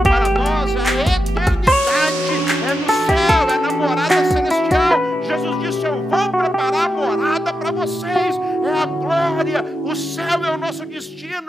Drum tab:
HH |x-x-x---x-x-x-x-|x-x-x---x-x-x-x-|x-x-x---x-x-x-x-|----------------|
CP |--------x-------|--------x-------|--------x-------|----------------|
SD |---r---------rr-|----------------|----------------|----------------|
BD |o---------o---o-|o-------------o-|o---------o---o-|----------------|

HH |----------------|----------------|----------------|
CP |----------------|----------------|----------------|
SD |----------------|----------------|----------------|
BD |----------------|----------------|----------------|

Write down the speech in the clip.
para nós é a eternidade, é no céu, é na morada celestial. Jesus disse: Eu vou preparar a morada para vocês, é a glória, o céu é o nosso destino,